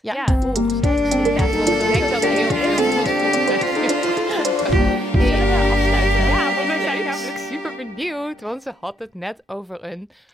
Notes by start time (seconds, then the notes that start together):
0.28 G1 G3 C4, kick, closed hi-hat, riser
0.42 F4, closed hi-hat
0.56 A#3 G4, closed hi-hat
0.67 A#3, closed hi-hat
0.83 D4 A#4, kick, closed hi-hat
0.98 closed hi-hat
1.11 C4 D5, closed hi-hat
1.25 D4 A#4 F5, closed hi-hat
1.39 A4, kick, closed hi-hat
1.53 D#4 G4, closed hi-hat
1.67 D4 F4, closed hi-hat
1.81 F4, closed hi-hat
1.94 G4, kick, closed hi-hat
2.08 closed hi-hat
2.22 D4 G4 A#4, closed hi-hat
2.36 D5, closed hi-hat
2.50 D2 D3 D4 F4, kick, closed hi-hat
2.64 F4, closed hi-hat
2.78 C4 A4, closed hi-hat
2.92 closed hi-hat
3.06 D4 G4 C5, kick, closed hi-hat
3.20 closed hi-hat
3.33 C4 D5, closed hi-hat
3.48 D4 C5, closed hi-hat
3.61 F4, kick, closed hi-hat
3.75 D#4 A4, closed hi-hat
3.89 D4 F4, closed hi-hat
4.03 F4, closed hi-hat
4.17 A4, kick, closed hi-hat
4.31 closed hi-hat
4.45 D4 C5, closed hi-hat
4.59 D5, closed hi-hat
4.72 G1 G3 F4 G4, kick
4.76 A#3
4.80 D4
4.85 G4
4.89 A#4
4.98 F5
5.14 G1 G3 F4 G4, kick
5.18 A#3 D4
5.26 G4